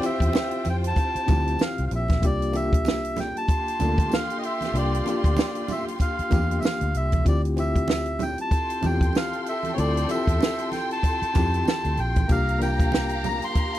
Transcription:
Already playing: tine electric piano D4 E4 F4 G4, string section F4 C5 G5
0.00 tine electric piano C4 E4 F4 G4, closed hi-hat, tambourine, muted conga
0.06 melodica E5
0.20 fingered electric bass E2, kick, closed hi-hat
0.33 snare, tambourine, high conga
0.51 closed hi-hat
0.65 fingered electric bass F2, closed hi-hat, tambourine, muted conga
0.70 melodica G5
0.84 melodica A5, closed hi-hat
0.96 kick, closed hi-hat, tambourine, muted conga
1.15 muted fingered electric bass stroke, closed hi-hat
1.26 fingered electric bass D2, tine electric piano C4 E4 F4 G4, kick, closed hi-hat, tambourine, muted conga, low conga
1.48 closed hi-hat
1.58 snare, tambourine, high conga
1.63 melodica F5
1.78 fingered electric bass C2, closed hi-hat
1.87 melodica F5
1.91 fingered electric bass A#1, closed hi-hat, tambourine
1.95 melodica E5
2.08 kick, snare, closed hi-hat, high conga
2.21 fingered electric bass C2, tine electric piano A#3 D4 F4 G4, kick, closed hi-hat, tambourine
2.26 melodica D5
2.42 closed hi-hat
2.52 tine electric piano A#3 D4 F4 G4, melodica E5, closed hi-hat, tambourine, muted conga
2.73 kick, closed hi-hat
2.85 snare, tambourine, high conga
3.05 closed hi-hat
3.16 melodica G5, snare, closed hi-hat, tambourine, muted conga, low conga
3.37 melodica A5, closed hi-hat
3.48 string section F4 G4 C6, kick, closed hi-hat, tambourine, muted conga
3.68 closed hi-hat
3.79 fingered electric bass D2, tine electric piano A#3 D4 F4 A4, closed hi-hat, tambourine, muted conga, low conga
3.98 kick, closed hi-hat
4.09 snare, tambourine, high conga
4.14 melodica F5
4.30 closed hi-hat
4.38 melodica D#5
4.43 melodica E5, closed hi-hat
4.61 snare, closed hi-hat, high conga
4.73 fingered electric bass C2, tine electric piano A#3 D4 F4 G4, closed hi-hat, tambourine
4.78 melodica D5
4.94 closed hi-hat
5.05 tine electric piano A#3 D4 F4 G4, closed hi-hat, tambourine, muted conga
5.09 melodica D5
5.24 fingered electric bass D2, kick, closed hi-hat
5.37 snare, tambourine, high conga
5.55 closed hi-hat
5.68 melodica E5, closed hi-hat, tambourine, muted conga, low conga
5.88 closed hi-hat
5.99 melodica F5, kick, closed hi-hat, tambourine, muted conga
6.19 muted fingered electric bass stroke, closed hi-hat
6.30 fingered electric bass E2, tine electric piano A#3 D4 F4 G4, kick, closed hi-hat, tambourine, muted conga, low conga
6.51 closed hi-hat
6.59 melodica E5, tambourine, high conga
6.65 melodica F5, snare
6.81 fingered electric bass D2, closed hi-hat
6.94 fingered electric bass C2, melodica E5, closed hi-hat, tambourine
7.12 kick, closed hi-hat, high conga
7.25 fingered electric bass D2, tine electric piano C4 E4 F4 G4, melodica D5, kick, closed hi-hat, tambourine
7.45 closed hi-hat
7.56 tine electric piano C4 E4 F4 G4, melodica E5, closed hi-hat, tambourine, muted conga
7.76 kick, closed hi-hat
7.88 snare, tambourine, high conga
8.06 closed hi-hat
8.19 melodica G5, closed hi-hat, tambourine, muted conga, low conga
8.38 melodica A5, closed hi-hat
8.51 string section A4 G5 C6, kick, closed hi-hat, tambourine
8.70 closed hi-hat
8.81 fingered electric bass E2, tine electric piano C4 E4 F4 G4, closed hi-hat, tambourine, muted conga, low conga
8.86 melodica G5
9.01 kick, closed hi-hat
9.13 snare, tambourine, high conga
9.17 melodica F5
9.33 closed hi-hat
9.43 melodica F5, closed hi-hat
9.47 melodica E5, tambourine
9.63 closed hi-hat, high conga
9.74 tine electric piano C4 E4, melodica C#5
9.78 fingered electric bass D2, tine electric piano F4 A4, melodica D5, closed hi-hat, tambourine
9.97 closed hi-hat
10.07 tine electric piano C4 E4 F4 G4, melodica E5, closed hi-hat, tambourine, muted conga
10.27 fingered electric bass E2, kick, closed hi-hat
10.41 snare, tambourine, high conga
10.59 closed hi-hat
10.72 melodica G5, snare, closed hi-hat, tambourine, muted conga
10.91 melodica A5, closed hi-hat
11.03 kick, closed hi-hat, tambourine
11.22 muted fingered electric bass stroke, closed hi-hat
11.34 fingered electric bass F2, tine electric piano C4 E4 F4 G4, kick, closed hi-hat, tambourine, muted conga, low conga
11.54 closed hi-hat
11.65 melodica A5, snare, tambourine, high conga
11.84 fingered electric bass D2, closed hi-hat
11.97 fingered electric bass A#1, melodica G5, closed hi-hat
12.16 kick, closed hi-hat, high conga
12.28 fingered electric bass C2, tine electric piano A#3 D4 F4 G4, string section G4 F5 A#5, melodica F5, kick, closed hi-hat, tambourine
12.49 closed hi-hat
12.59 tine electric piano A#3 D4 F4 A#4, melodica G5, closed hi-hat, tambourine, muted conga
12.80 kick, closed hi-hat
12.92 snare, tambourine, high conga
13.09 closed hi-hat
13.24 melodica A#5, closed hi-hat, tambourine, muted conga, low conga
13.42 melodica C6, closed hi-hat
13.55 kick, closed hi-hat, muted conga
13.75 closed hi-hat

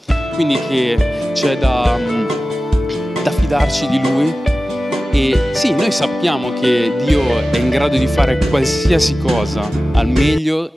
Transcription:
0.08 twelve-string acoustic guitar D3 F3 D4 E4 A4, clean electric guitar D3, electric slide guitar E5, kick, closed hi-hat
0.31 twelve-string acoustic guitar D4 E4 A4, clean electric guitar E4, closed hi-hat
0.52 twelve-string acoustic guitar F3 D4 E4 A4, clean electric guitar A3, cross-stick, closed hi-hat
0.74 clean electric guitar D4, twelve-string acoustic guitar D4 E4 A4, closed hi-hat
0.98 clean electric guitar A3, electric slide guitar D5, kick, closed hi-hat
1.20 clean electric guitar F3, twelve-string acoustic guitar D4 E4 A4, closed hi-hat
1.42 twelve-string acoustic guitar F3 D4 E4 A4, clean electric guitar D4, cross-stick, closed hi-hat
1.63 clean electric guitar A3, kick, closed hi-hat
1.84 twelve-string acoustic guitar D3 F3 D4 E4 A4, clean electric guitar D3, electric slide guitar B4, kick, closed hi-hat
2.05 twelve-string acoustic guitar D4 E4 A4, clean electric guitar E4, closed hi-hat
2.09 electric slide guitar A4
2.28 twelve-string acoustic guitar F3 D4 E4 A4, clean electric guitar A3, cross-stick, closed hi-hat
2.50 clean electric guitar D4, twelve-string acoustic guitar D4 E4 A4, closed hi-hat
2.72 clean electric guitar A3, kick, closed hi-hat
2.93 clean electric guitar F3, twelve-string acoustic guitar D4 E4 A4, closed hi-hat
3.15 twelve-string acoustic guitar F3 D4 E4 A4, clean electric guitar D4, cross-stick, closed hi-hat
3.37 clean electric guitar A3, kick, closed hi-hat
3.58 twelve-string acoustic guitar G2 D3 G3 B3 D4 B4, clean electric guitar G2, electric slide guitar E5, kick, closed hi-hat
3.81 twelve-string acoustic guitar G3 B3 D4 B4, clean electric guitar G4, closed hi-hat
4.02 twelve-string acoustic guitar G3 B3 D4 B4, clean electric guitar B3, cross-stick, closed hi-hat
4.24 twelve-string acoustic guitar G3 B3 D4 B4, clean electric guitar D4, closed hi-hat
4.46 clean electric guitar B3, electric slide guitar D5, kick, closed hi-hat
4.68 clean electric guitar G3, twelve-string acoustic guitar G3 B3 D4 B4, closed hi-hat
4.90 twelve-string acoustic guitar G3 B3 D4 B4, clean electric guitar D4, cross-stick, closed hi-hat
5.11 clean electric guitar B3, kick, closed hi-hat
5.33 twelve-string acoustic guitar G2 D3 G3 B3 D4 B4, clean electric guitar G2, electric slide guitar B4, kick, closed hi-hat
5.55 twelve-string acoustic guitar G3 B3 D4 B4, clean electric guitar G4, electric slide guitar D5, closed hi-hat
5.76 twelve-string acoustic guitar G3 B3 D4 B4, clean electric guitar B3, cross-stick, closed hi-hat
5.99 twelve-string acoustic guitar G3 B3 D4 B4, clean electric guitar D4, closed hi-hat
6.22 clean electric guitar B3
6.43 clean electric guitar G3, twelve-string acoustic guitar G3 B3 D4 B4
6.64 twelve-string acoustic guitar G3 B3 D4 B4, clean electric guitar D4, electric slide guitar B4
6.87 clean electric guitar B3
7.08 fingered electric bass D2, clean electric guitar D3 F3 A3, twelve-string acoustic guitar D3 F3 D4 E4 A4, electric slide guitar C5, kick, crash
7.30 clean electric guitar D3 F3, twelve-string acoustic guitar A4, electric slide guitar D5
7.34 twelve-string acoustic guitar D4 E4
7.52 clean electric guitar D3 F3, twelve-string acoustic guitar F3 D4 E4, snare, closed hi-hat
7.56 twelve-string acoustic guitar A4
7.72 electric slide guitar D5
7.76 clean electric guitar D3 F3
7.97 fingered electric bass D2, clean electric guitar D3 F3 A3, closed hi-hat
8.18 fingered electric bass D2, clean electric guitar D3 F3, twelve-string acoustic guitar D4 E4 A4, electric slide guitar B4, kick
8.41 clean electric guitar D3 F3, twelve-string acoustic guitar F3 D4 E4, kick, snare, closed hi-hat
8.45 twelve-string acoustic guitar A4
8.63 clean electric guitar D3 F3, twelve-string acoustic guitar D4 E4 A4, electric slide guitar A4
8.84 fingered electric bass D2, clean electric guitar D3 F3 A3, twelve-string acoustic guitar D3 F3 D4 E4 A4, kick, closed hi-hat
9.07 clean electric guitar D3 F3, twelve-string acoustic guitar D4 E4 A4
9.28 clean electric guitar D3 F3, twelve-string acoustic guitar F3 D4 E4, snare, closed hi-hat
9.32 twelve-string acoustic guitar A4
9.53 clean electric guitar D3 F3
9.62 snare
9.72 fingered electric bass D2, clean electric guitar D3 F3 A3, closed hi-hat
9.94 fingered electric bass D2, clean electric guitar D3 F3, twelve-string acoustic guitar D4 E4 A4, kick
10.15 clean electric guitar D3, twelve-string acoustic guitar F3 D4 E4, electric slide guitar A4, kick, snare, closed hi-hat
10.20 clean electric guitar F3, twelve-string acoustic guitar A4

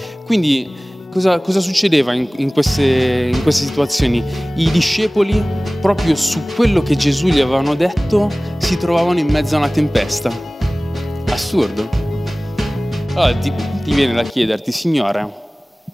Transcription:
0.00 steel-string acoustic guitar B2 A4
0.66 steel-string acoustic guitar F#3
1.00 steel-string acoustic guitar F#4
1.33 steel-string acoustic guitar E3 G#4
1.99 steel-string acoustic guitar G#3
2.33 steel-string acoustic guitar E4
2.66 picked electric bass F#1, twelve-string acoustic guitar F#2 C#3 F#3 A3 F#4 A4, kick, snare, crash
2.99 twelve-string acoustic guitar F#3 A3 F#4 A4, snare
3.33 twelve-string acoustic guitar F#2 C#3 F#3 A3 F#4 A4, kick, snare
3.66 twelve-string acoustic guitar F#3 A3 F#4 A4, snare
3.83 twelve-string acoustic guitar F#3 A3 F#4 A4
4.00 picked electric bass C#2, kick, snare
4.15 twelve-string acoustic guitar F#3 A3 F#4 A4
4.31 twelve-string acoustic guitar F#3 A3 F#4 A4, snare
4.66 twelve-string acoustic guitar F#2 C#3 F#3 A3 F#4 A4, kick, snare
4.82 twelve-string acoustic guitar F#3 A3 F#4 A4
5.00 snare
5.16 twelve-string acoustic guitar F#3 A3 F#4 A4
5.31 picked electric bass F#1, twelve-string acoustic guitar F#2 C#3 F#3 A3 F#4 A4, kick, snare
5.64 twelve-string acoustic guitar F#3 A3 F#4 A4, snare
5.97 twelve-string acoustic guitar F#2 C#3 F#3 A3 F#4 A4, kick, snare
6.29 twelve-string acoustic guitar F#3 A3 F#4 A4, snare
6.46 twelve-string acoustic guitar F#3 A3 F#4 A4, snare
6.65 picked electric bass C#2, kick, snare
6.80 twelve-string acoustic guitar F#3 A3 F#4 A4
6.95 twelve-string acoustic guitar F#3 A3 F#4 A4, snare
7.29 twelve-string acoustic guitar F#2 C#3 F#3 A3 F#4 A4, kick, snare
7.47 twelve-string acoustic guitar F#3 A3 F#4 A4
7.64 snare
7.80 twelve-string acoustic guitar F#3 A3 F#4 A4
7.97 picked electric bass E1, twelve-string acoustic guitar E3 C#4 E4 G#4, kick, snare
8.29 twelve-string acoustic guitar E3 C#4 E4 G#4, snare
8.63 twelve-string acoustic guitar E3 C#4 E4 G#4, kick, snare
8.96 twelve-string acoustic guitar E3 C#4 E4 G#4, snare
9.13 twelve-string acoustic guitar C#4 E4 G#4
9.29 picked electric bass G#1, kick, snare
9.46 twelve-string acoustic guitar C#4 E4 G#4
9.62 twelve-string acoustic guitar E3 C#4 E4 G#4, snare
9.95 twelve-string acoustic guitar E3 C#4 E4 G#4, kick, snare
10.11 twelve-string acoustic guitar C#4 E4 G#4
10.29 snare
10.44 twelve-string acoustic guitar C#4 E4 G#4
10.60 picked electric bass E1, twelve-string acoustic guitar E3 C#4 E4 G#4, kick, snare
10.94 twelve-string acoustic guitar E3 C#4 E4 G#4, snare
11.27 twelve-string acoustic guitar E3 C#4 E4 G#4, kick, snare
11.60 twelve-string acoustic guitar E3 C#4 E4 G#4, snare
11.77 twelve-string acoustic guitar C#4 E4 G#4, snare
11.93 picked electric bass G#1, kick, snare
12.11 twelve-string acoustic guitar C#4 E4 G#4
12.26 twelve-string acoustic guitar E3 C#4 E4 G#4, snare
12.58 picked electric bass C#2, twelve-string acoustic guitar E3 C#4 E4 G#4, kick, snare
12.75 picked electric bass B1, twelve-string acoustic guitar C#4 E4 G#4
12.91 picked electric bass G#1, snare
13.08 picked electric bass F#1, twelve-string acoustic guitar C#4 E4 G#4, snare
13.25 picked electric bass F#1, twelve-string acoustic guitar F#2 C#3 F#3 A3 F#4 A4, kick, snare
13.58 twelve-string acoustic guitar F#3 A3 F#4 A4, snare
13.90 twelve-string acoustic guitar F#2 C#3 F#3 A3 F#4 A4, kick, snare
14.23 twelve-string acoustic guitar F#3 A3 F#4 A4, snare

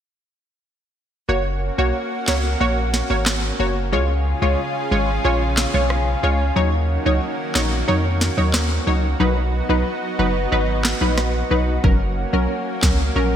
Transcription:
1.29 sub bass F#1, synth stab A#3 F#4 C#5, analog synth pad A#3 C#4 F#4
1.78 sub bass B1, synth stab A#3 F#4 C#5
2.27 sub bass C#2, synth stab A#3 F#4 C#5, snare, clap
2.60 sub bass A#1, synth stab A#3 F#4 C#5
2.94 snare
3.10 sub bass G#1, synth stab A#3 F#4 C#5
3.25 cross-stick, snare, clap
3.59 sub bass F#1, synth stab A#3 F#4 C#5
3.92 sub bass C#2, analog synth pad C#3 F4 G#4, synth stab G#3 F4 C#5
4.42 sub bass C#2, synth stab G#3 F4 C#5
4.91 sub bass G#1, synth stab G#3 F4 C#5
5.24 sub bass A#1, synth stab G#3 F4 C#5
5.57 snare, clap
5.74 sub bass B1, synth stab G#3 F4 C#5
5.90 cross-stick
6.23 sub bass C#2, synth stab G#3 F4 C#5
6.56 sub bass D#2, analog synth pad D#3 A#3 F#4, synth stab F#3 D#4 C#5
7.06 sub bass C#2, synth stab F#3 D#4 C#5
7.55 sub bass A#1, synth stab F#3 D#4 C#5, snare, clap
7.88 sub bass F2, synth stab F#3 D#4 C#5
8.21 snare
8.37 sub bass D#2, synth stab F#3 D#4 C#5
8.53 cross-stick, snare, clap
8.87 sub bass C#2, synth stab F#3 D#4 C#5
9.20 sub bass B1, synth stab F#3 D#4 B4, analog synth pad B3 D#4
9.69 sub bass B1, synth stab F#3 D#4 B4
10.19 sub bass F#1, synth stab F#3 D#4 B4
10.52 sub bass G#1, synth stab F#3 D#4 B4
10.84 snare, clap
11.01 sub bass A#1, synth stab F#3 D#4 B4
11.18 cross-stick, snare
11.51 sub bass B1, synth stab F#3 D#4 B4
11.84 sub bass F#1, synth stab F#3 C#4 A#4, analog synth pad A#3 C#4, kick
12.33 sub bass B1, synth stab F#3 C#4 A#4
12.82 sub bass C#2, synth stab F#3 C#4 A#4, kick, snare, clap
13.15 sub bass A#1, synth stab F#3 C#4 A#4

